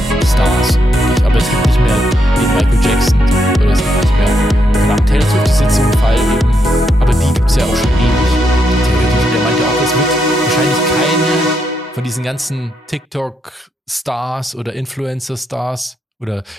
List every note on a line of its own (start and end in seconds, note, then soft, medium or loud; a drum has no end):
0.00 0.16 E1 medium
0.00 0.19 G#3 medium
0.00 0.19 B3 medium
0.00 0.19 E4 medium
0.00 0.19 C#5 medium
0.10 0.20 E4 medium
0.10 0.20 G#4 medium
0.10 0.20 C#5 loud
0.10 closed hi-hat soft
0.21 1.37 B2 medium
0.21 1.38 F#3 medium
0.21 1.38 B3 medium
0.21 0.55 D#4 medium
0.21 1.38 D#4 medium
0.21 0.55 F#4 medium
0.21 0.55 B4 loud
0.21 1.39 B4 medium
0.21 kick loud
0.46 0.64 B1 loud
0.46 open hi-hat loud
0.58 0.76 D#4 medium
0.58 0.76 F#4 medium
0.58 0.76 B4 loud
0.69 kick loud
0.93 1.11 B1 medium
0.93 1.12 D#4 medium
0.93 1.12 F#4 medium
0.93 1.12 B4 loud
0.93 open hi-hat medium
1.17 kick loud
1.29 1.38 D#4 medium
1.29 1.38 F#4 medium
1.29 1.38 B4 loud
1.40 1.59 F#1 medium
1.40 2.09 B2 medium
1.40 2.09 F#3 medium
1.40 2.09 B3 medium
1.40 1.74 D#4 medium
1.40 2.10 D#4 medium
1.40 1.74 F#4 medium
1.40 2.10 B4 loud
1.40 1.74 C#5 medium
1.40 open hi-hat loud
1.65 1.83 B1 medium
1.65 kick loud
1.76 2.09 D#4 medium
1.76 2.09 F#4 medium
1.76 2.09 D#5 loud
1.88 2.07 B1 medium
1.88 open hi-hat loud
2.11 3.75 F#3 medium
2.11 3.76 A#3 medium
2.11 2.45 C#4 medium
2.11 3.76 C#4 medium
2.11 2.45 F#4 medium
2.11 3.77 A#4 medium
2.11 kick loud
2.36 2.54 F#1 medium
2.36 open hi-hat medium
2.48 2.67 C#4 medium
2.48 2.67 F#4 medium
2.48 2.67 A#4 loud
2.60 kick loud
2.72 open hi-hat medium
2.84 3.02 F#1 medium
2.84 3.03 C#4 loud
2.84 3.03 F#4 medium
2.84 3.03 A#4 loud
2.84 open hi-hat medium
3.07 kick loud
3.19 3.29 C#4 medium
3.19 3.29 F#4 medium
3.19 3.29 A#4 loud
3.31 3.49 F#2 medium
3.31 3.64 C#4 medium
3.31 3.64 F#4 medium
3.31 3.64 C#5 medium
3.31 open hi-hat medium
3.55 3.73 F#1 medium
3.55 kick loud
3.67 4.00 C#4 medium
3.67 4.00 F#4 medium
3.67 4.00 D#5 loud
3.78 3.97 F#1 medium
3.78 4.00 F#3 medium
3.78 4.00 A#3 medium
3.78 4.00 C#4 medium
3.78 4.00 C#5 medium
3.78 open hi-hat medium
4.01 5.18 G#2 medium
4.01 5.19 G#3 medium
4.01 5.19 B3 medium
4.01 4.36 D#4 medium
4.01 5.19 D#4 medium
4.01 4.36 B4 loud
4.01 5.19 B4 medium
4.01 kick loud
4.27 4.45 G#1 medium
4.27 open hi-hat medium
4.38 4.57 D#4 medium
4.38 4.57 G#4 medium
4.38 4.57 B4 loud
4.50 kick loud
4.74 4.92 G#1 medium
4.74 4.93 D#4 loud
4.74 4.93 G#4 medium
4.74 4.93 B4 loud
4.74 open hi-hat medium
4.98 kick loud
5.10 5.19 D#4 medium
5.10 5.19 G#4 medium
5.10 5.19 B4 loud
5.21 5.90 G#2 medium
5.21 5.40 G#2 medium
5.21 5.90 G#3 medium
5.21 5.90 B3 medium
5.21 5.55 D#4 medium
5.21 5.91 D#4 medium
5.21 5.55 G#4 medium
5.21 5.91 B4 medium
5.21 5.55 C#5 medium
5.21 open hi-hat medium
5.46 5.64 G#1 medium
5.46 kick loud
5.57 5.90 D#4 medium
5.57 5.90 G#4 medium
5.57 5.90 D#5 loud
5.69 5.88 G#1 medium
5.69 open hi-hat medium
5.92 7.56 G#3 medium
5.92 7.57 B3 medium
5.92 6.26 E4 medium
5.92 7.57 E4 medium
5.92 7.58 B4 medium
5.92 kick loud
6.17 6.35 E1 medium
6.17 open hi-hat medium
6.29 6.48 E4 medium
6.29 6.48 G#4 medium
6.29 6.48 B4 medium
6.41 kick loud
6.53 open hi-hat medium
6.65 6.83 E1 medium
6.65 6.84 E4 loud
6.65 6.83 G#4 medium
6.65 6.84 B4 loud
6.65 open hi-hat medium
6.88 kick loud
7.00 7.10 E4 medium
7.00 7.10 G#4 medium
7.00 7.10 B4 loud
7.12 7.30 E2 medium
7.12 open hi-hat medium
7.36 7.54 B1 medium
7.36 7.55 E4 medium
7.36 7.55 G#4 medium
7.36 7.55 B4 loud
7.36 kick loud
7.59 7.78 E1 medium
7.59 7.81 G#3 medium
7.59 7.81 B3 medium
7.59 7.81 E4 medium
7.59 7.81 C#5 medium
7.59 open hi-hat medium
7.72 7.82 E4 medium
7.72 7.82 G#4 medium
7.72 7.82 C#5 loud
7.82 9.23 B1 medium
7.82 11.51 F#3 medium
7.82 11.52 B3 medium
7.82 11.52 D#4 medium
7.82 11.53 D#4 medium
7.82 11.52 F#4 medium
7.82 11.52 B4 medium
7.82 11.54 B4 medium
7.82 kick loud
7.82 floor tom loud
7.82 impact medium